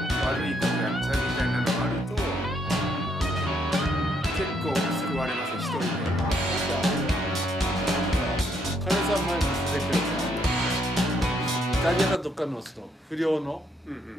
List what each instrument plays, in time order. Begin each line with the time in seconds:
0.09 picked electric bass B1, overdriven electric guitar B2 F#3 B3, tonewheel organ B3 F#4 D#5, lead electric guitar F#5, kick, closed hi-hat
0.23 kick
0.35 overdriven electric guitar B2 F#3, lead electric guitar G#5
0.62 picked electric bass B2, overdriven electric guitar B2 F#3, snare, closed hi-hat
0.87 overdriven electric guitar B2 F#3, lead electric guitar F#5
1.01 picked electric bass B1
1.13 overdriven electric guitar B2 F#3 B3, kick, closed hi-hat
1.28 snare
1.39 overdriven electric guitar B2 F#3, picked electric bass B2, kick
1.66 overdriven electric guitar B2 F#3, snare, closed hi-hat
1.78 picked electric bass B1
1.93 overdriven electric guitar B2 F#3
2.17 picked electric bass F#1, overdriven electric guitar F#2 C#3 F#3, tonewheel organ A#3 F#4 C#5, kick, closed hi-hat
2.44 overdriven electric guitar F#2 C#3, lead electric guitar C#5
2.67 picked electric bass A#1, overdriven electric guitar C#3, snare, closed hi-hat
2.71 overdriven electric guitar F#2
2.96 overdriven electric guitar F#2 C#3
3.07 picked electric bass F#2
3.21 overdriven electric guitar F#2 C#3, lead electric guitar D#5, kick, closed hi-hat
3.35 snare
3.46 picked electric bass D#2, overdriven electric guitar F#2 C#3 F#3, lead electric guitar C#5
3.72 overdriven electric guitar F#2 C#3, lead electric guitar D#5, snare, closed hi-hat
3.86 picked electric bass D#2, kick
3.99 overdriven electric guitar F#2 C#3
4.24 picked electric bass G#1, overdriven electric guitar G#2 E3 G#3 B3 E4, tonewheel organ B3 G#4 E5, lead electric guitar E5, kick, closed hi-hat
4.37 kick
4.49 overdriven electric guitar G#2 E3 G#3 B3
4.75 picked electric bass G#2, overdriven electric guitar G#2 E3 G#3 B3, snare, closed hi-hat
5.02 overdriven electric guitar G#2 E3 G#3 B3
5.15 picked electric bass G#1
5.27 overdriven electric guitar G#2 E3 G#3 B3 E4
5.53 overdriven electric guitar G#2 E3 G#3 B3
5.79 overdriven electric guitar G#2 E3 G#3 B3, snare
5.93 high tom
6.04 overdriven electric guitar G#2 E3 G#3 B3, mid tom
6.19 floor tom
6.31 picked electric bass F#1, overdriven electric guitar F#2 C#3 F#3, kick, crash
6.57 closed hi-hat
6.70 closed hi-hat
6.82 picked electric bass F#1, overdriven electric guitar F#2 C#3, snare, closed hi-hat
6.97 closed hi-hat
7.08 picked electric bass F#2, overdriven electric guitar F#3 C#4 F#4, kick, closed hi-hat
7.35 closed hi-hat
7.48 closed hi-hat
7.60 picked electric bass F#1, overdriven electric guitar F#2 C#3 F#3, kick, closed hi-hat
7.75 snare
7.87 snare, closed hi-hat
8.02 snare
8.12 picked electric bass B1, overdriven electric guitar B2 F#3 B3, kick, closed hi-hat
8.39 muted overdriven electric guitar stroke, kick, closed hi-hat
8.52 snare, closed hi-hat
8.64 picked electric bass F#1, overdriven electric guitar F#2 C#3, closed hi-hat
8.90 picked electric bass C2, overdriven electric guitar C3 G3 C4, snare, closed hi-hat
9.16 closed hi-hat
9.28 closed hi-hat
9.41 picked electric bass F#1, overdriven electric guitar F#2 C#3 F#3, kick, closed hi-hat
9.54 closed hi-hat
9.66 closed hi-hat
9.80 snare, closed hi-hat
9.93 picked electric bass A1, overdriven electric guitar A2 E3 A3, snare, closed hi-hat
10.05 snare, closed hi-hat
10.14 tonewheel organ B3 C4
10.19 tonewheel organ D4 E4, closed hi-hat
10.24 tonewheel organ F4 G4
10.30 tonewheel organ A4 B4
10.36 tonewheel organ C5 D5
10.41 picked electric bass B1, overdriven electric guitar B2, tonewheel organ E5 F5, kick, crash
10.46 overdriven electric guitar F#3 B3, tonewheel organ B3 F#4 F#5
10.58 snare
10.70 closed hi-hat
10.83 closed hi-hat
10.96 picked electric bass B1, overdriven electric guitar B2 F#3, snare, closed hi-hat
11.10 closed hi-hat
11.22 picked electric bass B2, overdriven electric guitar B3 F#4 B4, kick, closed hi-hat
11.48 closed hi-hat
11.61 closed hi-hat
11.73 picked electric bass B1, overdriven electric guitar B2 F#3 B3, kick, closed hi-hat
11.88 snare
11.99 snare, closed hi-hat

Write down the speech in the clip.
悪いことやっちゃうみたいなのあるとあ結構救われますね一人で。あなんかあのほら金さん前見せてくれたイタリアかどっかのその不良のうんうん。